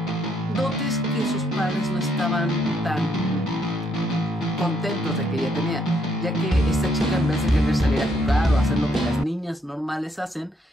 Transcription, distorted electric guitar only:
0.07 A2 E3
0.23 A2 E3
0.55 A2 E3
0.71 D3 A3
1.04 D3 A3
1.20 D3 B3
1.52 D3 A3
1.70 D3 A3
2.01 D3 A3
2.18 D3 A3
2.49 D3 A3
2.66 A2 E3
2.97 A2 E3
3.14 A2 F#3
3.46 A2 E3
3.62 A2 E3
3.94 A2 E3
4.10 A2 E3
4.41 A2 E3
4.58 A2 E3
4.89 A2 E3
5.06 A2 F#3
5.38 A2 E3
5.55 A2 E3
5.86 A2 E3
6.03 A2 E3
6.35 A2 E3
6.51 D3 A3
6.83 D3 A3
7.01 D3 B3
7.33 D3 A3
7.49 D3 A3
7.80 D3 A3
7.96 D3 A3
8.29 D3 A3
8.45 D3 A3
8.76 D3 A3
8.94 D3 B3

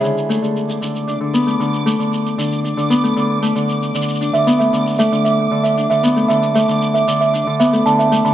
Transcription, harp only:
Already playing: B3 E4 G#4
0.03 D3
0.29 A3
0.42 D3
0.81 D3
1.07 D4
1.20 D3
1.34 B3
1.47 A3
1.60 D3
1.86 A3
1.99 D3
2.38 D3
2.64 D4
2.77 D3
2.90 B3
3.03 A3
3.16 D3
3.42 A3
3.55 D3
3.94 D3
4.21 D4
4.34 D3
4.47 B3
4.60 A3
4.73 D3
4.99 A3
5.12 D3
5.51 D3
5.77 D4
5.90 D3
6.03 B3
6.16 A3
6.29 D3
6.55 A3
6.68 D3
7.07 D3
7.33 D4
7.47 D3
7.60 B3
7.73 A3
7.86 D3
8.11 A3
8.25 D3

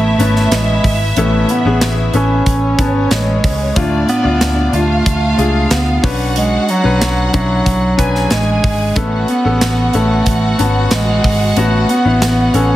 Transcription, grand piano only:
Already playing: A2 E3 B3 C#4 G#4 A4
0.19 B3 C#4 A5
1.16 A2 E3 B3 C#4 A4
1.65 B3 C#4 G#4
2.13 B3 C#4 A4
2.79 B3 C#4 A5
3.75 A2 D4 E4 F4
4.23 D4 E4 F4
4.72 D4 F4
5.37 D4 F4 G#4
6.03 C#4 D4 B4
6.83 C#4 D4 B4
7.33 C#4 D4 E4
7.97 C#4 D4 B4
8.96 B3 C#4 A4
9.44 B3 C#4 A4
9.93 B3 C#4 A4
10.59 B3 C#4 A5
11.56 B3 C#4 F#4
12.05 B3 C#4 E4
12.54 B3 C#4 A4

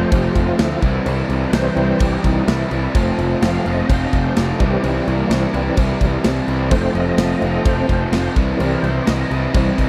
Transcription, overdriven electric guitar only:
Already playing: F2 C3 F3 A3 C4 F4
0.12 F2 C3 F3 A3 C4 F4
0.58 F2 C3 F3 A3 C4 F4
0.81 C3 E3 G3 C4 E4
1.05 C3 E3 G3 C4 E4
1.53 C3 E3 G3 C4 E4
1.77 C3 E3 G3 C4 E4
2.00 C3 E3 G3 C4 E4
2.47 C3 E3 G3 C4 E4
2.70 C3 E3 G3 C4 E4
2.94 F2 C3 F3 A3 C4 F4
3.41 F2 C3 F3 A3 C4 F4
3.66 F2 C3 F3 A3 C4 F4
3.89 F2 C3 F3 A3 C4 F4
4.36 F2 C3 F3 A3 C4 F4
4.59 C3 E3 G3 C4 E4
4.83 C3 E3 G3 C4 E4
5.29 C3 E3 G3 C4 E4
5.53 C3 E3 G3 C4 E4
5.76 C3 E3 G3 C4 E4
6.24 C3 E3 G3 C4 E4
6.47 C3 E3 G3 C4 E4
6.71 F2 C3 F3 A3 C4 F4
7.17 F2 C3 F3 A3 C4 F4
7.41 F2 C3 F3 A3 C4 F4
7.64 F2 C3 F3 A3 C4 F4
8.12 F2 C3 F3 A3 C4 F4
8.35 C3 E3 G3 C4 E4
8.58 C3 E3 G3 C4 E4
9.05 C3 E3 G3 C4 E4
9.30 C3 E3 G3 C4 E4
9.54 C3 E3 G3 C4 E4

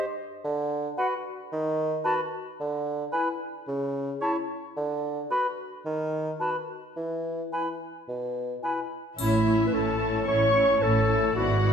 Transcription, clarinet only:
0.98 F#4
2.05 F#4
3.13 E4
4.22 E4
5.31 F#4
6.40 F#4
7.52 E4
8.63 E4
9.18 E4
9.67 B4
9.74 A4
10.27 C#5
10.82 A4
11.36 F#4

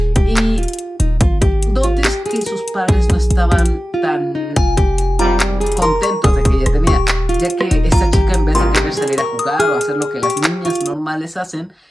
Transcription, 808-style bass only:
Already playing: D#1
0.16 D#1
1.00 D#1
1.21 G#1
1.42 G#1
2.89 A#1
3.10 A#1
3.30 A#1
3.52 A#1
4.56 F1
4.77 F1
6.24 D#1
6.45 D#1
6.66 D#1
6.87 D#1
7.71 D#1
7.92 G#1
8.13 G#1

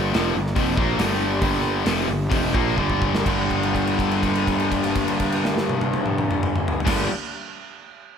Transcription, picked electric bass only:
Already playing: G1
0.14 F1
0.35 G1
0.56 F1
0.77 A#1
0.99 G1
1.42 G1
1.86 F1
2.09 G1
2.31 F1
2.54 A#1
2.78 G1
3.26 G1
6.87 G1

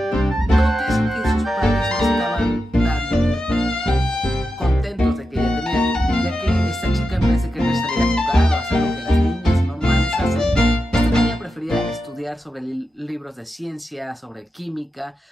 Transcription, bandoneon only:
Already playing: G4
0.13 C5
0.31 A5
0.40 A#5
0.50 C5 F#5 A5
0.78 C5 G5
1.06 F#5
1.24 A5
1.45 A#4 D5 G5

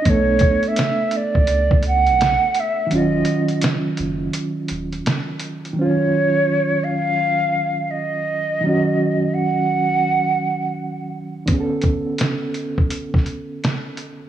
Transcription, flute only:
Already playing: D#5
0.09 C#5
0.68 E5
1.16 D5
1.88 F#5
2.60 E5
2.95 D#5
5.79 C#5
6.84 F5
7.91 D#5
9.34 F#5

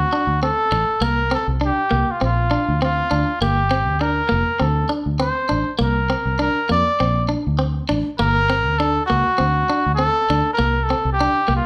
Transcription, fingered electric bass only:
0.27 D2
0.72 A1
1.01 C2
1.48 C2
1.92 C2
2.22 A#1
2.68 D2
3.12 D2
3.41 G1
3.88 D2
4.32 F1
4.61 D2
5.06 D2
5.51 A1
5.81 C2
6.25 C2
6.70 F2
7.01 A#1
7.47 D2
7.90 A1
8.20 G1
8.66 D2
9.11 C#2
9.40 D2
9.86 D2
10.30 D2
10.60 C2
11.05 C2
11.49 C2

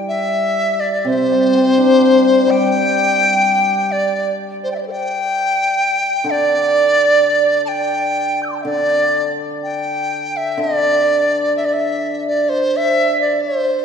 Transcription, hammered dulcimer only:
Already playing: G3
1.05 C3
1.31 G3
1.54 C4
1.77 D4
2.01 G4
2.47 G3
6.24 D3
8.65 D3
10.57 D3

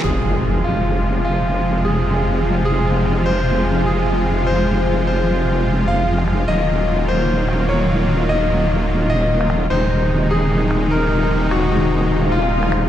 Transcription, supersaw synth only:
0.04 C3 F3 G#3 F4
6.48 D#3 F#3 A#3
9.70 C3 D#3 G#3 D#4

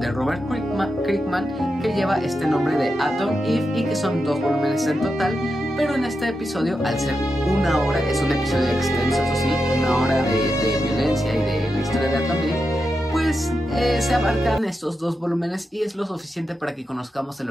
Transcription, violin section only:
6.80 G#4
7.66 G#4
7.95 G4
8.52 G#4
9.13 C5
10.23 C#5
11.07 C5
11.35 G#4
11.94 C#5
12.52 A#4
13.72 C#5

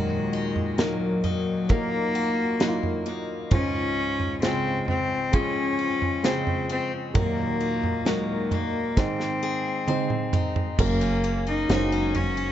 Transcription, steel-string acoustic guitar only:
Already playing: D#3 F#4
0.33 D#4
0.78 A#3
1.24 D#4
1.69 A#3
2.15 F#4
2.60 A#3
3.06 D#4
3.51 C#3 F4
4.42 G#3
5.33 F3
5.79 F4
6.24 G#3
6.69 C4
7.15 D#3 F#4
7.60 D#4
8.06 A#3
8.52 D#4
8.97 G#2
9.43 G#4
9.88 C4
10.33 D#4
10.79 F#2
11.01 C#4
11.24 A#3
11.47 C#4
11.69 F#4
11.92 C#4
12.15 F#4
12.37 C#4

